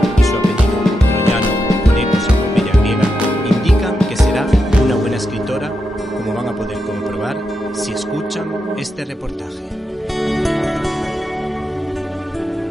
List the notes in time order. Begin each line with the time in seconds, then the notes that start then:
Already playing: A#1 A#2 G#3 A#3 D4 F4 G4 A#4
0.03 snare, ride, tambourine
0.17 G#3 A#3 D4 F4 G4, kick, ride, tambourine
0.44 snare, ride, tambourine
0.59 G#3 A#3 D4 F4 G4 G#4, kick, clap, ride, tambourine
0.85 snare, ride, tambourine
1.01 D#2 D#3 G3 A#3 C#4 D#4 G4 A#4 C5, kick, ride, tambourine
1.27 snare, clap, ride, tambourine
1.43 G3 A#3 C#4 D#4 F4, clap, ride, tambourine
1.70 snare, ride, tambourine
1.85 G3 A#3 C#4 D#4 G4 A#4, kick, ride, tambourine
2.13 snare, ride, tambourine
2.29 G3 A#3 C#4 D#4 F4 G4, kick, clap, ride, tambourine
2.57 C4 D#4 G#4, snare, ride, tambourine
2.74 G#1 G#2 G#3 C4 D#4 G4 G#4 C5 G5, kick, ride, tambourine
3.03 snare, clap, ride, tambourine
3.20 G#3 C4 D#4 G4 A#4, clap, ride, tambourine
3.51 snare, ride, tambourine
3.68 G#3 C4 D#4 G4 G#4, kick, ride, tambourine
4.00 A#5, snare, ride, tambourine
4.19 G#3 C4 D#4 G4 A#4 G#5, kick, clap, ride, tambourine
4.53 kick, snare, ride, tambourine
4.72 G#1 G#3 C4 D#4 G4 C5, kick, snare, clap, open hi-hat
4.76 G4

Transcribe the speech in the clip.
y su apellido, troyano, con ecos a apopeya griega, indican que será una buena escritora, como van a poder comprobar si escuchan este reportaje.